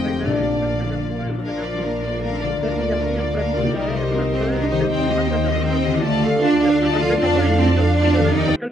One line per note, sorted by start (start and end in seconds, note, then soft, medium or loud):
0.00 0.26 F1 medium
0.00 0.26 F2 soft
0.00 3.59 F3 soft
0.00 0.22 A3 soft
0.00 0.25 C4 medium
0.00 0.28 D#4 soft
0.00 1.04 F4 soft
0.00 0.22 D#5 soft
0.00 0.22 G5 soft
0.07 0.28 G4 soft
0.07 0.28 A4 soft
0.26 1.24 A#1 soft
0.26 0.81 A#2 soft
0.26 1.24 A#2 soft
0.26 0.82 A#2 medium
0.26 1.20 A#3 soft
0.26 0.85 D4 medium
0.26 1.20 D5 soft
0.26 1.20 F5 soft
0.46 1.23 D4 soft
0.66 1.38 A#4 soft
0.84 1.12 D3 soft
0.84 3.78 D5 soft
1.05 1.33 F4 soft
1.16 1.25 C3 soft
1.24 1.44 A#2 soft
1.24 2.53 A#2 soft
1.24 1.29 D4 soft
1.30 2.46 D4 soft
1.34 2.50 F4 soft
1.39 2.56 A#1 soft
1.39 1.61 D4 soft
1.39 2.55 A#4 soft
1.43 1.80 F3 medium
1.43 3.72 A#4 soft
1.43 1.62 A#4 soft
1.43 3.71 D5 soft
1.43 1.62 F5 soft
1.63 1.83 F4 soft
1.63 1.83 D5 soft
1.82 2.01 A#3 medium
1.82 2.02 D4 soft
1.82 2.02 A#4 soft
1.82 2.02 F5 soft
2.02 2.31 A#3 medium
2.02 2.22 F4 soft
2.02 2.22 D5 soft
2.22 2.40 D4 soft
2.22 2.40 A#4 soft
2.22 2.40 F5 soft
2.33 2.37 C4 medium
2.42 3.68 D3 soft
2.42 2.49 D4 medium
2.42 2.61 F4 soft
2.42 2.61 D5 soft
2.47 3.71 D4 soft
2.51 3.73 F4 soft
2.56 3.70 A#4 soft
2.56 2.78 F5 soft
2.60 3.76 D2 soft
2.60 2.98 A#3 medium
2.60 2.79 D4 soft
2.60 2.79 A#4 soft
2.79 3.00 F4 soft
2.79 2.99 D5 soft
2.79 3.00 D5 soft
2.98 3.18 A3 medium
2.98 3.19 D4 soft
2.98 3.19 A#4 soft
2.98 3.18 F5 soft
3.18 3.75 A#3 medium
3.18 3.38 F4 soft
3.18 3.38 D5 soft
3.37 3.55 D4 soft
3.37 3.55 A#4 soft
3.37 3.55 F5 soft
3.56 4.82 C3 soft
3.56 3.75 F4 soft
3.56 3.75 D5 soft
3.56 3.76 D5 soft
3.62 4.75 D#4 soft
3.66 4.79 G4 soft
3.71 4.87 C2 soft
3.71 4.89 A#4 soft
3.75 4.13 G3 medium
3.75 3.93 D#4 soft
3.75 4.87 A#4 soft
3.75 3.94 A#4 soft
3.75 3.94 C5 soft
3.75 6.00 D#5 soft
3.94 4.13 G4 soft
3.94 4.14 C5 soft
3.94 4.14 D#5 soft
4.13 4.31 C4 medium
4.13 4.32 D#4 soft
4.13 4.33 A#4 soft
4.13 4.33 C5 soft
4.32 4.60 C4 medium
4.32 4.51 G4 soft
4.32 4.52 C5 soft
4.32 4.51 D#5 soft
4.51 4.69 D#4 soft
4.51 4.71 A#4 soft
4.51 4.69 C5 soft
4.61 4.65 D4 medium
4.70 5.97 D#3 soft
4.70 4.89 D#4 medium
4.70 4.90 G4 soft
4.70 4.90 C5 soft
4.70 4.90 D#5 soft
4.76 6.00 D#4 soft
4.80 6.02 G4 soft
4.85 6.04 D#2 medium
4.85 6.04 C5 soft
4.89 5.27 C4 medium
4.89 5.08 D#4 soft
4.89 6.05 G4 medium
4.89 5.08 C5 soft
4.89 5.08 G5 medium
5.09 5.28 G4 soft
5.09 5.28 D#5 soft
5.09 5.29 D#5 soft
5.27 5.47 A#3 medium
5.27 5.47 D#4 soft
5.27 5.48 C5 soft
5.27 5.47 G5 soft
5.47 6.04 C4 medium
5.47 5.66 G4 soft
5.47 5.66 D#5 medium
5.66 5.84 D#4 soft
5.66 5.84 C5 soft
5.66 5.84 G5 soft
5.85 7.12 D3 medium
5.85 6.05 G4 soft
5.85 6.04 D#5 soft
5.85 6.05 D#5 soft
5.91 7.05 F4 soft
5.96 7.10 A4 soft
6.00 7.17 D2 medium
6.00 8.35 F4 medium
6.00 7.14 D5 soft
6.00 8.31 D5 medium
6.00 6.21 A5 medium
6.05 6.42 A3 medium
6.05 6.23 F4 medium
6.05 6.23 D5 medium
6.23 6.43 A4 soft
6.23 6.43 F5 soft
6.23 6.44 F5 soft
6.42 6.61 D4 medium
6.42 6.62 F4 soft
6.42 6.63 D5 medium
6.42 6.62 A5 soft
6.62 6.90 D4 medium
6.62 6.81 A4 soft
6.62 6.81 F5 medium
6.62 6.82 F5 medium
6.80 6.98 F4 medium
6.80 7.00 D5 soft
6.80 6.98 A5 soft
6.92 7.01 D#4 medium
7.00 8.28 F3 medium
7.00 7.19 F4 medium
7.00 7.19 A4 medium
7.00 7.20 F5 medium
7.00 7.21 F5 medium
7.06 8.30 F4 soft
7.11 8.33 A4 soft
7.15 8.35 F2 medium
7.15 7.57 D4 medium
7.15 7.37 F4 medium
7.15 8.30 D5 soft
7.15 7.37 A5 medium
7.21 7.39 D5 medium
7.38 7.58 A4 soft
7.38 7.58 F5 soft
7.58 7.77 C4 medium
7.58 7.78 F4 medium
7.58 7.79 D5 medium
7.58 7.77 A5 soft
7.77 8.34 D4 medium
7.77 7.97 A4 medium
7.77 7.97 F5 medium
7.77 7.97 F5 soft
7.96 8.14 F4 medium
7.96 8.15 D5 soft
7.96 8.15 A5 soft
8.15 8.56 D#3 soft
8.15 8.35 A4 medium
8.15 8.35 F5 soft
8.22 8.56 G4 soft
8.27 8.56 A#4 soft
8.31 8.56 D#2 medium
8.31 8.56 D5 soft
8.31 8.56 G5 medium
8.36 8.56 D#4 medium
8.36 8.56 G4 medium
8.36 8.56 A#4 medium
8.36 8.56 D5 medium